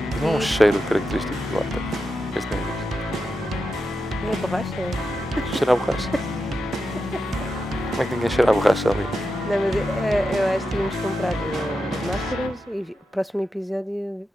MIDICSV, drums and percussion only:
0, 0, Header, 1, 2, 480
1, 0, Start_track
1, 0, Tempo, 600000
1, 101, Time_signature, 4, 2, 24, 8
1, 11442, End_track
2, 0, Start_track
2, 0, Title_t, "Drums"
2, 91, Note_on_c, 9, 46, 58
2, 93, Note_on_c, 9, 36, 108
2, 171, Note_off_c, 9, 46, 0
2, 173, Note_off_c, 9, 36, 0
2, 406, Note_on_c, 9, 36, 88
2, 486, Note_off_c, 9, 36, 0
2, 572, Note_on_c, 9, 46, 56
2, 578, Note_on_c, 9, 38, 108
2, 652, Note_off_c, 9, 46, 0
2, 658, Note_off_c, 9, 38, 0
2, 886, Note_on_c, 9, 36, 82
2, 966, Note_off_c, 9, 36, 0
2, 1058, Note_on_c, 9, 46, 58
2, 1138, Note_off_c, 9, 46, 0
2, 1368, Note_on_c, 9, 36, 77
2, 1448, Note_off_c, 9, 36, 0
2, 1536, Note_on_c, 9, 46, 59
2, 1541, Note_on_c, 9, 38, 109
2, 1616, Note_off_c, 9, 46, 0
2, 1621, Note_off_c, 9, 38, 0
2, 2013, Note_on_c, 9, 46, 55
2, 2019, Note_on_c, 9, 36, 112
2, 2093, Note_off_c, 9, 46, 0
2, 2099, Note_off_c, 9, 36, 0
2, 2330, Note_on_c, 9, 36, 89
2, 2410, Note_off_c, 9, 36, 0
2, 2504, Note_on_c, 9, 46, 50
2, 2509, Note_on_c, 9, 38, 107
2, 2584, Note_off_c, 9, 46, 0
2, 2589, Note_off_c, 9, 38, 0
2, 2812, Note_on_c, 9, 36, 87
2, 2892, Note_off_c, 9, 36, 0
2, 2981, Note_on_c, 9, 46, 57
2, 3061, Note_off_c, 9, 46, 0
2, 3292, Note_on_c, 9, 36, 81
2, 3372, Note_off_c, 9, 36, 0
2, 3459, Note_on_c, 9, 46, 56
2, 3465, Note_on_c, 9, 38, 107
2, 3539, Note_off_c, 9, 46, 0
2, 3545, Note_off_c, 9, 38, 0
2, 3939, Note_on_c, 9, 46, 58
2, 3941, Note_on_c, 9, 36, 105
2, 4019, Note_off_c, 9, 46, 0
2, 4021, Note_off_c, 9, 36, 0
2, 4253, Note_on_c, 9, 36, 89
2, 4333, Note_off_c, 9, 36, 0
2, 4418, Note_on_c, 9, 46, 56
2, 4424, Note_on_c, 9, 38, 96
2, 4498, Note_off_c, 9, 46, 0
2, 4504, Note_off_c, 9, 38, 0
2, 4733, Note_on_c, 9, 36, 86
2, 4813, Note_off_c, 9, 36, 0
2, 4902, Note_on_c, 9, 46, 59
2, 4982, Note_off_c, 9, 46, 0
2, 5214, Note_on_c, 9, 36, 86
2, 5294, Note_off_c, 9, 36, 0
2, 5380, Note_on_c, 9, 46, 60
2, 5385, Note_on_c, 9, 38, 110
2, 5460, Note_off_c, 9, 46, 0
2, 5465, Note_off_c, 9, 38, 0
2, 5860, Note_on_c, 9, 46, 56
2, 5864, Note_on_c, 9, 36, 107
2, 5940, Note_off_c, 9, 46, 0
2, 5944, Note_off_c, 9, 36, 0
2, 6173, Note_on_c, 9, 36, 81
2, 6253, Note_off_c, 9, 36, 0
2, 6338, Note_on_c, 9, 46, 53
2, 6344, Note_on_c, 9, 38, 106
2, 6418, Note_off_c, 9, 46, 0
2, 6424, Note_off_c, 9, 38, 0
2, 6653, Note_on_c, 9, 36, 88
2, 6733, Note_off_c, 9, 36, 0
2, 6821, Note_on_c, 9, 46, 53
2, 6901, Note_off_c, 9, 46, 0
2, 7133, Note_on_c, 9, 36, 79
2, 7213, Note_off_c, 9, 36, 0
2, 7300, Note_on_c, 9, 46, 48
2, 7305, Note_on_c, 9, 38, 108
2, 7380, Note_off_c, 9, 46, 0
2, 7385, Note_off_c, 9, 38, 0
2, 7779, Note_on_c, 9, 46, 52
2, 7781, Note_on_c, 9, 36, 103
2, 7859, Note_off_c, 9, 46, 0
2, 7861, Note_off_c, 9, 36, 0
2, 8091, Note_on_c, 9, 36, 88
2, 8171, Note_off_c, 9, 36, 0
2, 8255, Note_on_c, 9, 46, 55
2, 8260, Note_on_c, 9, 38, 106
2, 8335, Note_off_c, 9, 46, 0
2, 8340, Note_off_c, 9, 38, 0
2, 8570, Note_on_c, 9, 36, 88
2, 8650, Note_off_c, 9, 36, 0
2, 8741, Note_on_c, 9, 46, 62
2, 8821, Note_off_c, 9, 46, 0
2, 9049, Note_on_c, 9, 36, 80
2, 9129, Note_off_c, 9, 36, 0
2, 9221, Note_on_c, 9, 38, 60
2, 9301, Note_off_c, 9, 38, 0
2, 9537, Note_on_c, 9, 38, 86
2, 9617, Note_off_c, 9, 38, 0
2, 9618, Note_on_c, 9, 38, 77
2, 9698, Note_off_c, 9, 38, 0
2, 9700, Note_on_c, 9, 49, 88
2, 9702, Note_on_c, 9, 36, 105
2, 9780, Note_off_c, 9, 49, 0
2, 9782, Note_off_c, 9, 36, 0
2, 11442, End_track
0, 0, End_of_file